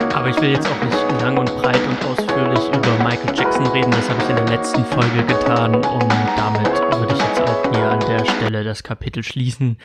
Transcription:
Already playing: A#3 D#4 F#4 C#5
0.00 C#2 A#3, closed hi-hat
0.10 D#2, kick, closed hi-hat, tambourine, cowbell
0.28 muted clean electric guitar stroke
0.37 D#3 D#4, closed hi-hat, tambourine
0.55 D#3 C#4, kick, closed hi-hat
0.65 snare, clap, closed hi-hat, tambourine, cowbell
0.82 D#2 A#3
0.91 B1 B3 D#4 G#4 C#5, muted clean electric guitar stroke, kick, snare, open hi-hat, tambourine, cowbell
1.09 C#4, closed hi-hat
1.19 kick, closed hi-hat, cowbell
1.37 C#2 B3
1.47 C#2, muted clean electric guitar stroke, kick, closed hi-hat, tambourine
1.64 B3, closed hi-hat
1.74 B1 B3, snare, clap, closed hi-hat, tambourine, cowbell
1.91 snare
2.01 B1, muted clean electric guitar stroke, kick, open hi-hat, tambourine
2.18 G#3, closed hi-hat
2.28 C#2 B3 E4 G#4 C#5, kick, closed hi-hat, tambourine, cowbell
2.46 muted clean electric guitar stroke
2.56 C#3 E4, closed hi-hat, tambourine
2.73 C#3 C#4, closed hi-hat
2.83 snare, clap, closed hi-hat, tambourine, cowbell
3.00 C#2 B3
3.10 muted clean electric guitar stroke, open hi-hat, tambourine, cowbell
3.28 C#2 C#4, kick, closed hi-hat
3.37 F#1 G#3 E4 F#4 A#4, closed hi-hat, cowbell
3.45 B4
3.55 B3
3.65 G#1, muted clean electric guitar stroke, kick, closed hi-hat, tambourine
3.83 B3, closed hi-hat
3.92 B3, snare, clap, closed hi-hat, tambourine, cowbell
4.10 G#1, snare
4.19 D#2 A#3 D#4 F#4 C5, muted clean electric guitar stroke, kick, open hi-hat, tambourine
4.28 C#5
4.37 C#2 A#3, closed hi-hat
4.47 D#2, kick, closed hi-hat, tambourine, cowbell
4.64 muted clean electric guitar stroke
4.74 D#3 D#4, closed hi-hat, tambourine
4.92 D#3 C#4, kick, closed hi-hat
5.01 snare, clap, closed hi-hat, tambourine, cowbell
5.19 D#2 A#3
5.28 B1 B3 D#4 G#4 C#5, muted clean electric guitar stroke, kick, open hi-hat, tambourine, cowbell
5.46 C#4, closed hi-hat
5.56 closed hi-hat, cowbell
5.73 C#2 B3
5.83 C#2 G#5, muted clean electric guitar stroke, kick, closed hi-hat, tambourine
6.01 B3, closed hi-hat
6.10 B1 B3 F#5, snare, clap, closed hi-hat, tambourine, cowbell
6.28 A#5, snare
6.38 B1, muted clean electric guitar stroke, kick, open hi-hat, tambourine
6.55 G#3, closed hi-hat
6.64 C#2 B3 E4 G#4 C5, kick, closed hi-hat, tambourine, cowbell
6.73 C#5
6.83 muted clean electric guitar stroke
6.92 C#3 E4, closed hi-hat, tambourine
7.10 C#3 C#4, closed hi-hat
7.20 D#5 G#5, snare, clap, closed hi-hat, tambourine, cowbell
7.37 C#2 B3 B4 E5
7.46 G#4 C#5, muted clean electric guitar stroke, open hi-hat, tambourine, cowbell
7.64 C#2 C#4 F#4 B4, kick, closed hi-hat
7.74 F#1 G#3 E4 F#4 A#4, closed hi-hat, cowbell
7.81 B4
7.91 B3
8.01 G#1, muted clean electric guitar stroke, kick, closed hi-hat, tambourine
8.19 B3, closed hi-hat
8.28 B3, snare, clap, closed hi-hat, tambourine, cowbell

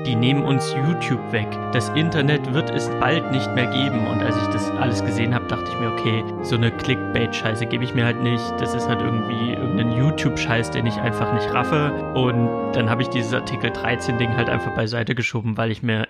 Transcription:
Already playing: D#3 G4
0.11 G#4
0.46 A#4
0.81 A#2 G4
1.15 G#2 F4 G#4
1.50 D5
1.84 C5
2.18 C3 G#4
2.52 A#2 D4 A#4
2.88 D5
3.21 G#2 F5
3.57 F5
3.91 G2 D#4 D#5
4.26 D5
4.61 G2 D#5
4.97 A#4
5.31 F2 F3 D5
5.66 A#2
6.01 G#2
6.36 F2 G#4
6.71 G2 D#3 G4
7.06 A#3
7.40 A#2 G3
7.75 G2 A#4
8.09 A#2 A#3 D5
8.43 F2
8.78 G2 D5
9.12 G#2 F3
9.46 G2 D#3 D#5
9.81 F2
10.15 D#2 A#4
10.49 G3
10.83 G#2 G#3 G#4 C5
10.90 C#5
10.97 C5
11.52 F2 C4 C5
11.87 D#2 D#4
12.21 A#2 A#3 C#4 C#5
12.29 C5
12.35 C#5
12.57 G#2
12.91 A#2 F3 C#5
13.26 G#2 F4
13.62 F2 G3 G4 C5
13.98 G3
14.33 F3
14.70 D#3

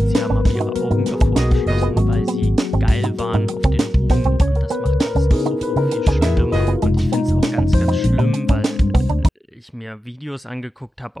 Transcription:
Already playing: F#3 G#3 B3 A#4
0.00 G#1, closed hi-hat
0.15 B4, snare, closed hi-hat
0.30 G#1 C#4
0.45 G#2, muted clean electric guitar stroke, kick, snare, open hi-hat
0.56 F#4
0.60 D#4, closed hi-hat
0.75 F#3 A#3 B3 A#4, muted fingered electric bass stroke, closed hi-hat
0.91 G#2 D#4, closed hi-hat
1.06 muted clean electric guitar stroke, snare, closed hi-hat
1.15 G#4
1.20 G#1 C#4, kick, closed hi-hat
1.35 B1 B3 D#4 F#4 G#4 D#5, snare, closed hi-hat
1.51 muted clean electric guitar stroke, kick, closed hi-hat
1.55 G#4
1.66 F#1 B3 G#4 D#5, open hi-hat
1.76 F4
1.82 B3, closed hi-hat
1.96 G#1 F#3 G#3 A#3 C4 F#4, closed hi-hat
2.13 G#4, muted clean electric guitar stroke, closed hi-hat
2.28 B3, closed hi-hat
2.42 G#1, closed hi-hat
2.58 snare, closed hi-hat
2.73 G#1 C4, closed hi-hat
2.88 G#2, muted clean electric guitar stroke, kick, open hi-hat
3.04 D#4, closed hi-hat
3.19 A#4, muted fingered electric bass stroke, closed hi-hat
3.34 G#2 D#4, closed hi-hat
3.48 muted clean electric guitar stroke, closed hi-hat
3.63 C#2 C4, kick, closed hi-hat
3.79 muted clean electric guitar stroke, snare, closed hi-hat
3.94 C2, kick
4.09 A#1 B3 C5, kick, snare, open hi-hat
4.24 C2 C4, closed hi-hat
4.40 C#2 C#4 C#5, kick, closed hi-hat
4.55 A#4, muted clean electric guitar stroke, closed hi-hat
4.70 B3 B4, closed hi-hat
4.85 C#2, closed hi-hat
5.00 A#4, snare, closed hi-hat
5.15 C#2 C#4, closed hi-hat
5.31 C#3 B3 D#4 E4 G#4, muted clean electric guitar stroke, kick, open hi-hat
5.46 D#4, closed hi-hat
5.61 B4, muted fingered electric bass stroke, closed hi-hat
5.76 C#3 D#4 A#4, closed hi-hat
5.91 muted clean electric guitar stroke, closed hi-hat
6.06 C#2 C#4 G#4, kick, closed hi-hat
6.21 E2 B3 D#4 E4 G#4 E5, snare, closed hi-hat
6.37 F#4, muted clean electric guitar stroke, kick
6.52 F#1 B3 F4 G#4 D#5, snare, open hi-hat
6.67 B3, closed hi-hat
6.82 F1 B2 G#3 D#4, closed hi-hat
6.97 muted clean electric guitar stroke, snare, closed hi-hat
7.12 B3 D#4, closed hi-hat
7.28 F1, closed hi-hat
7.43 snare, closed hi-hat
7.58 F1 C#4
7.73 F2 C5, muted clean electric guitar stroke, kick, open hi-hat
7.88 D#4, closed hi-hat
8.03 A#1 G#3 C4 D4, closed hi-hat
8.18 A#2 D4, closed hi-hat
8.34 muted clean electric guitar stroke, closed hi-hat
8.49 G#2 C#4, kick, closed hi-hat
8.64 muted clean electric guitar stroke, snare, closed hi-hat
8.79 G2, kick, closed hi-hat
8.94 C2 B3, kick, open hi-hat
9.09 D2 D4, closed hi-hat
9.24 D#2 D#3 F#3 A#3 C#4 D#4 F#4, kick, closed hi-hat

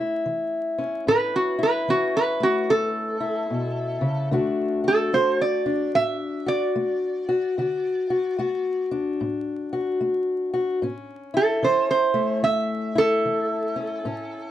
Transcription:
Already playing: E2 A3 C#4 E4
0.26 E3
0.78 C#4
1.07 A2 C#4 B4
1.36 F#4
1.59 E4
1.63 B4
1.88 E3 C#4 F#4
2.17 B4
2.40 A3 F#4
2.69 E2 A4
3.20 E4
3.50 B2
4.01 C#3
4.31 D3 A3 D4 F#4
4.84 F#4 A4
5.13 A3 F#4 C5
5.41 D5
5.66 D4
5.95 A2 E5
6.46 F#4 D5
6.76 A3
7.29 F#4
7.58 D3 F#4
8.10 F#4
8.38 A3 F#4
8.91 D4
9.21 A2
9.73 F#4
10.01 A3
10.54 F#4
10.82 A2 C#4
11.34 E4 A4
11.62 E3 C#4 C5
11.91 C5
12.14 A3
12.43 E2 E5
12.95 E4 A4
13.25 E3
13.76 C#4
14.05 A2 C#4

